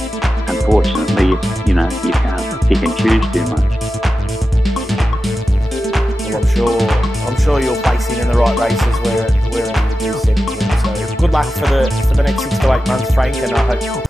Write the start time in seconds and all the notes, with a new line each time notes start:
Already playing: E4 A4 E5 D6
0.00 open hi-hat
0.13 A3, closed hi-hat
0.23 kick, clap, closed hi-hat
0.37 A3
0.47 A3 C5, open hi-hat
0.60 A2, kick, closed hi-hat
0.71 A2, kick, closed hi-hat
0.84 snare
0.95 C4, open hi-hat, high woodblock
1.08 A2, snare, closed hi-hat
1.19 A2, kick, clap, closed hi-hat
1.32 A3, high woodblock
1.43 A2, snare, open hi-hat
1.56 A2, closed hi-hat
1.67 G2, kick, closed hi-hat
1.79 A2
1.90 C4, open hi-hat
2.03 A3, closed hi-hat
2.14 kick, clap, closed hi-hat
2.27 A3
2.38 A3, open hi-hat
2.51 A2, closed hi-hat
2.62 A2, kick, closed hi-hat
2.75 snare, clap
2.86 C4, open hi-hat, high woodblock
2.99 A2, snare, closed hi-hat
3.09 A2, kick, clap, closed hi-hat
3.22 A3, snare, high woodblock
3.33 A2, open hi-hat
3.46 A2, closed hi-hat
3.57 G2, kick, closed hi-hat
3.70 A2
3.81 A2, open hi-hat
3.94 A2, closed hi-hat
4.04 G2, kick, clap, closed hi-hat
4.18 G2
4.29 A2, open hi-hat
4.41 A2, kick, closed hi-hat
4.52 A2 A4, kick, closed hi-hat
4.65 snare
4.76 C4, open hi-hat, high woodblock
4.89 A2, snare, closed hi-hat
5.00 A2, kick, clap, closed hi-hat
5.13 A3, high woodblock
5.24 A2, snare, open hi-hat
5.37 A2, closed hi-hat
5.48 G2, kick, closed hi-hat
5.61 A2
5.71 C4 G4, open hi-hat
5.83 A3 A5, closed hi-hat
5.95 kick, clap, closed hi-hat
6.08 A3
6.19 A3, open hi-hat
6.32 A2, closed hi-hat
6.43 A2, kick, closed hi-hat
6.56 snare
6.67 C4, open hi-hat, high woodblock
6.80 A2, snare, closed hi-hat
6.90 A2, kick, clap, closed hi-hat
7.03 A3, snare, high woodblock
7.14 A2, open hi-hat
7.27 A2, closed hi-hat
7.38 G2, kick, closed hi-hat
7.51 A2
7.62 C4, open hi-hat
7.75 A3, closed hi-hat
7.85 kick, clap, closed hi-hat
7.99 A3
8.10 A3, open hi-hat
8.22 A2, kick, closed hi-hat
8.33 A2, kick, closed hi-hat
8.46 snare
8.57 C4, open hi-hat, high woodblock
8.70 A2, snare, closed hi-hat
8.81 A2, kick, clap, closed hi-hat
8.94 A3, high woodblock
9.05 A2, snare, open hi-hat
9.18 A2, closed hi-hat
9.29 G2, kick, closed hi-hat
9.41 A2
9.52 C4, open hi-hat
9.65 A3, closed hi-hat
9.76 kick, clap, closed hi-hat
9.89 A3
10.00 A3, open hi-hat
10.13 A2, closed hi-hat
10.24 A2, kick, closed hi-hat
10.37 snare
10.48 C4, open hi-hat, high woodblock
10.60 A2, snare, closed hi-hat
10.71 A2, kick, clap, closed hi-hat
10.84 A3, snare, high woodblock
10.95 A2, open hi-hat
11.08 A2, closed hi-hat
11.19 G2, kick, closed hi-hat
11.32 A2
11.43 C3, open hi-hat
11.56 G2, closed hi-hat
11.66 kick, clap, closed hi-hat
11.79 A3
11.90 A2, open hi-hat
12.03 A1, kick, closed hi-hat
12.14 A2 A4, kick, closed hi-hat
12.27 snare
12.38 C4, open hi-hat, high woodblock
12.51 A2, snare, closed hi-hat
12.62 G2, kick, clap, closed hi-hat
12.75 A3, high woodblock
12.86 A2, snare, open hi-hat
12.99 A2, closed hi-hat
13.09 G2, kick, closed hi-hat
13.22 A2
13.33 C4 G4, open hi-hat
13.45 A3 C6, closed hi-hat
13.57 kick, clap, closed hi-hat
13.70 A3
13.81 A3, open hi-hat
13.94 A2, closed hi-hat